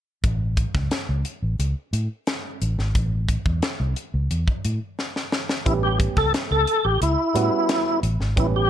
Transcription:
0.24 A1, kick, closed hi-hat
0.57 kick, closed hi-hat
0.75 C#2, kick, snare
0.91 snare, closed hi-hat
1.09 C#2
1.25 closed hi-hat
1.42 A1
1.59 C#2, closed hi-hat
1.93 A2, closed hi-hat
2.27 snare, closed hi-hat
2.62 A1, closed hi-hat
2.78 G#1, snare
2.95 A1, kick, closed hi-hat
3.29 kick, closed hi-hat
3.46 E2, kick
3.62 snare, closed hi-hat
3.80 C2
3.96 closed hi-hat
4.14 C#2
4.31 E2, closed hi-hat
4.48 kick
4.65 A2, closed hi-hat
4.99 snare
5.16 snare
5.32 snare
5.49 snare
5.65 A1 G3 B3 C#4 E4 G4, kick, closed hi-hat
5.83 G4
6.00 kick, closed hi-hat
6.17 C#2 A4, kick, snare
6.34 snare, closed hi-hat
6.51 C#2 A4
6.67 closed hi-hat
6.85 A1 G4
7.01 C#2 E4, closed hi-hat
7.34 A2 G3 B3 C#4 F#4, closed hi-hat
7.69 snare, closed hi-hat
8.03 A1, closed hi-hat
8.20 G#1, snare
8.36 A1 G3 B3 C#4 E4 G4, kick, closed hi-hat
8.56 G4

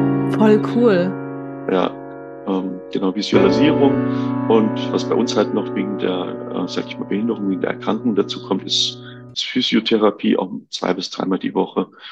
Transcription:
Already playing: C#3 C#4 E4 F#4 G4 A#4
3.34 B2 B3 C#4
3.39 D4 A4

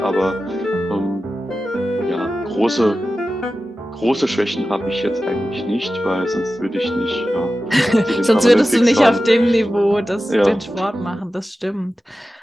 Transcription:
Already playing: G3 A#3 F4
0.00 G4
0.13 A4
0.21 C2 A#4
0.39 D4
0.47 A3 A#3 C4 D4 E4 G4
0.64 A4
0.73 F2
0.97 A3 D4 F4
1.23 C2 C3
1.48 A3 D4 F4 C5
1.66 A#4
1.74 G2 B3 B4
1.98 G#3 B3 F4 G4
2.17 E4
2.25 D2 F4
2.44 G#3
2.50 G#3 B3 F4 G4
2.67 D4
2.76 G2 E4
2.93 F#4
3.01 G3 A3 B3 F#4 G4
3.18 F4
3.27 D2 F#4
3.43 B3
3.52 G3 A3 B3 F#4
3.77 D2
4.02 F3 G3 C4 D4 E4
4.28 G2 B3
4.53 F3 G3 A3 B3 E4 G4
4.80 C2 B4
5.06 B3 C4 D4 E4
5.22 G4
5.32 G1 B2
5.57 B3 C4 D4 E4 G4
5.82 F#2 A#4
6.08 A3 E4 F#4
6.25 A4
6.32 B1
6.58 A3 B3 D#4 G4
6.76 B4
6.84 E2 A#4
7.10 G3 A3 D4 E4 F#4
7.27 B4
7.35 B1 B2
7.61 G3 A3 D4 E4 F#4
7.79 B4
7.87 A1 A#4
8.13 A3 B3 C4 D4 G4
8.29 C5
8.38 D2 F#3
8.63 A#3 C4 D4 F#4
8.81 C5
8.89 G2 A#4
9.15 G3 A3 B3 F#4
9.30 B4
9.40 E2
9.65 F3 G#3 D4 E4
9.91 A1
10.16 G3 A3 C4
10.42 D2
10.67 E3 F#3 C4 D4
10.93 G2 B3

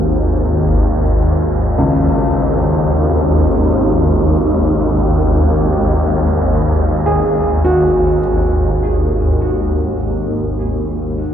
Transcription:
Already playing: G#1 D#2
1.78 C#2
7.06 G#4
7.65 F#4
11.18 G#1 D#2

